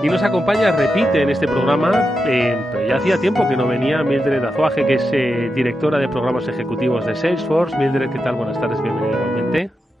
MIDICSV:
0, 0, Header, 1, 2, 480
1, 0, Start_track
1, 0, Key_signature, 4, "major"
1, 0, Tempo, 468019
1, 570, Time_signature, 3, 2, 24, 8
1, 3934, Tempo, 492611
1, 6814, Tempo, 466563
1, 9684, End_track
2, 0, Start_track
2, 0, Title_t, "Grand piano"
2, 0, Program_c, 0, 0
2, 0, Note_on_c, 0, 57, 41
2, 87, Note_on_c, 0, 76, 85
2, 97, Note_on_c, 0, 47, 59
2, 477, Note_off_c, 0, 47, 0
2, 527, Note_off_c, 0, 57, 0
2, 543, Note_off_c, 0, 76, 0
2, 558, Note_on_c, 0, 76, 107
2, 568, Note_on_c, 0, 45, 64
2, 570, Note_on_c, 0, 57, 45
2, 753, Control_c, 0, 64, 127
2, 798, Note_on_c, 0, 75, 95
2, 800, Note_off_c, 0, 76, 0
2, 914, Note_on_c, 0, 71, 64
2, 920, Note_off_c, 0, 75, 0
2, 947, Note_off_c, 0, 45, 0
2, 1035, Note_on_c, 0, 73, 82
2, 1037, Note_off_c, 0, 71, 0
2, 1043, Note_on_c, 0, 42, 51
2, 1056, Control_c, 0, 64, 0
2, 1421, Note_off_c, 0, 42, 0
2, 1474, Note_off_c, 0, 57, 0
2, 1509, Note_on_c, 0, 71, 90
2, 1511, Note_off_c, 0, 73, 0
2, 1516, Note_on_c, 0, 47, 57
2, 1516, Note_on_c, 0, 54, 42
2, 1678, Control_c, 0, 64, 127
2, 1851, Note_on_c, 0, 75, 71
2, 1869, Note_off_c, 0, 71, 0
2, 1898, Note_off_c, 0, 47, 0
2, 1960, Note_off_c, 0, 54, 0
2, 1981, Note_on_c, 0, 78, 106
2, 1982, Note_off_c, 0, 75, 0
2, 1989, Note_on_c, 0, 59, 39
2, 1990, Note_on_c, 0, 45, 56
2, 2007, Control_c, 0, 64, 0
2, 2190, Control_c, 0, 64, 127
2, 2219, Note_on_c, 0, 76, 89
2, 2229, Note_off_c, 0, 78, 0
2, 2379, Note_off_c, 0, 45, 0
2, 2464, Note_on_c, 0, 75, 86
2, 2469, Note_off_c, 0, 76, 0
2, 2469, Note_on_c, 0, 47, 47
2, 2489, Control_c, 0, 64, 0
2, 2825, Note_on_c, 0, 73, 67
2, 2832, Note_off_c, 0, 75, 0
2, 2859, Note_off_c, 0, 47, 0
2, 2917, Note_off_c, 0, 59, 0
2, 2953, Note_off_c, 0, 73, 0
2, 2959, Note_on_c, 0, 71, 82
2, 2966, Note_on_c, 0, 44, 53
2, 2966, Note_on_c, 0, 59, 37
2, 3173, Control_c, 0, 64, 127
2, 3354, Note_off_c, 0, 44, 0
2, 3417, Note_off_c, 0, 59, 0
2, 3440, Note_on_c, 0, 78, 96
2, 3444, Note_on_c, 0, 49, 52
2, 3447, Note_off_c, 0, 71, 0
2, 3450, Note_on_c, 0, 56, 42
2, 3464, Control_c, 0, 64, 0
2, 3660, Control_c, 0, 64, 127
2, 3686, Note_off_c, 0, 78, 0
2, 3689, Note_on_c, 0, 76, 63
2, 3833, Note_off_c, 0, 49, 0
2, 3922, Note_on_c, 0, 75, 72
2, 3932, Note_off_c, 0, 76, 0
2, 3932, Note_on_c, 0, 47, 42
2, 3948, Control_c, 0, 64, 0
2, 4043, Note_on_c, 0, 71, 58
2, 4044, Note_off_c, 0, 75, 0
2, 4156, Note_on_c, 0, 73, 63
2, 4164, Note_off_c, 0, 71, 0
2, 4280, Note_off_c, 0, 73, 0
2, 4282, Note_on_c, 0, 76, 60
2, 4310, Note_off_c, 0, 47, 0
2, 4366, Note_off_c, 0, 56, 0
2, 4399, Note_on_c, 0, 75, 69
2, 4403, Note_off_c, 0, 76, 0
2, 4405, Note_on_c, 0, 45, 42
2, 4407, Note_on_c, 0, 57, 30
2, 4581, Control_c, 0, 64, 127
2, 4633, Note_on_c, 0, 73, 64
2, 4644, Note_off_c, 0, 75, 0
2, 4794, Note_off_c, 0, 45, 0
2, 4857, Note_off_c, 0, 73, 0
2, 4858, Note_off_c, 0, 57, 0
2, 4872, Note_on_c, 0, 73, 75
2, 4877, Note_on_c, 0, 47, 49
2, 4881, Note_on_c, 0, 56, 32
2, 4907, Control_c, 0, 64, 0
2, 5077, Control_c, 0, 64, 127
2, 5273, Note_off_c, 0, 47, 0
2, 5369, Note_off_c, 0, 73, 0
2, 5369, Note_on_c, 0, 71, 51
2, 5381, Note_on_c, 0, 52, 37
2, 5770, Note_off_c, 0, 52, 0
2, 5822, Note_off_c, 0, 56, 0
2, 5863, Note_on_c, 0, 47, 44
2, 5864, Note_on_c, 0, 54, 32
2, 5881, Control_c, 0, 64, 0
2, 6033, Control_c, 0, 64, 127
2, 6089, Note_on_c, 0, 69, 56
2, 6102, Note_off_c, 0, 71, 0
2, 6246, Note_off_c, 0, 47, 0
2, 6308, Note_off_c, 0, 54, 0
2, 6329, Note_on_c, 0, 71, 46
2, 6334, Note_off_c, 0, 69, 0
2, 6339, Note_on_c, 0, 52, 37
2, 6356, Control_c, 0, 64, 0
2, 6462, Note_on_c, 0, 56, 32
2, 6538, Control_c, 0, 64, 127
2, 6558, Note_off_c, 0, 52, 0
2, 6573, Note_on_c, 0, 52, 33
2, 6650, Note_off_c, 0, 56, 0
2, 6695, Note_on_c, 0, 64, 33
2, 6763, Note_off_c, 0, 52, 0
2, 6804, Note_on_c, 0, 73, 53
2, 6805, Note_off_c, 0, 71, 0
2, 6812, Note_on_c, 0, 52, 33
2, 6825, Control_c, 0, 64, 0
2, 6885, Note_off_c, 0, 64, 0
2, 6928, Note_on_c, 0, 76, 47
2, 6929, Note_off_c, 0, 73, 0
2, 6934, Note_on_c, 0, 56, 33
2, 7039, Note_off_c, 0, 52, 0
2, 7045, Note_on_c, 0, 75, 65
2, 7051, Note_off_c, 0, 76, 0
2, 7054, Note_on_c, 0, 52, 32
2, 7126, Note_off_c, 0, 56, 0
2, 7180, Note_on_c, 0, 64, 33
2, 7246, Note_off_c, 0, 52, 0
2, 7289, Note_off_c, 0, 75, 0
2, 7299, Note_on_c, 0, 76, 57
2, 7305, Note_on_c, 0, 52, 38
2, 7369, Note_off_c, 0, 64, 0
2, 7417, Note_on_c, 0, 56, 35
2, 7520, Note_off_c, 0, 52, 0
2, 7535, Note_on_c, 0, 52, 34
2, 7609, Note_off_c, 0, 56, 0
2, 7654, Note_on_c, 0, 64, 38
2, 7729, Note_off_c, 0, 52, 0
2, 7774, Note_on_c, 0, 78, 76
2, 7776, Note_off_c, 0, 64, 0
2, 7780, Note_off_c, 0, 76, 0
2, 7783, Note_on_c, 0, 49, 45
2, 7898, Note_on_c, 0, 57, 36
2, 8010, Control_c, 0, 64, 127
2, 8014, Note_on_c, 0, 52, 39
2, 8091, Note_off_c, 0, 57, 0
2, 8138, Note_on_c, 0, 64, 39
2, 8210, Note_off_c, 0, 52, 0
2, 8236, Note_off_c, 0, 49, 0
2, 8243, Note_on_c, 0, 76, 71
2, 8252, Note_on_c, 0, 49, 41
2, 8259, Note_off_c, 0, 78, 0
2, 8269, Control_c, 0, 64, 0
2, 8333, Note_off_c, 0, 64, 0
2, 8381, Note_on_c, 0, 57, 39
2, 8502, Note_on_c, 0, 52, 40
2, 8575, Note_off_c, 0, 57, 0
2, 8614, Note_off_c, 0, 76, 0
2, 8627, Note_on_c, 0, 64, 42
2, 8629, Note_on_c, 0, 69, 69
2, 8695, Note_off_c, 0, 52, 0
2, 8733, Note_off_c, 0, 49, 0
2, 8749, Note_on_c, 0, 49, 44
2, 8817, Note_off_c, 0, 64, 0
2, 8860, Note_on_c, 0, 68, 59
2, 8865, Note_off_c, 0, 69, 0
2, 8866, Note_on_c, 0, 57, 42
2, 8976, Note_on_c, 0, 69, 74
2, 8980, Note_off_c, 0, 68, 0
2, 8985, Note_on_c, 0, 52, 41
2, 9054, Note_off_c, 0, 57, 0
2, 9097, Note_off_c, 0, 69, 0
2, 9099, Note_on_c, 0, 73, 60
2, 9111, Note_on_c, 0, 64, 45
2, 9172, Note_off_c, 0, 52, 0
2, 9206, Note_off_c, 0, 49, 0
2, 9215, Note_on_c, 0, 71, 82
2, 9217, Note_off_c, 0, 73, 0
2, 9220, Note_on_c, 0, 47, 58
2, 9223, Note_off_c, 0, 64, 0
2, 9337, Note_on_c, 0, 59, 42
2, 9412, Control_c, 0, 64, 127
2, 9458, Note_on_c, 0, 54, 41
2, 9525, Note_off_c, 0, 59, 0
2, 9570, Note_on_c, 0, 63, 46
2, 9646, Note_off_c, 0, 54, 0
2, 9674, Note_off_c, 0, 47, 0
2, 9684, Note_off_c, 0, 63, 0
2, 9684, Note_off_c, 0, 71, 0
2, 9684, End_track
0, 0, End_of_file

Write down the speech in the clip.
Y nos acompaña, repite en este programa, eh, pero ya hacía tiempo que no venía Mildred Azuaje, que es eh, directora de programas ejecutivos de Salesforce. Mildred, ¿qué tal? Buenas tardes, bienvenida igualmente.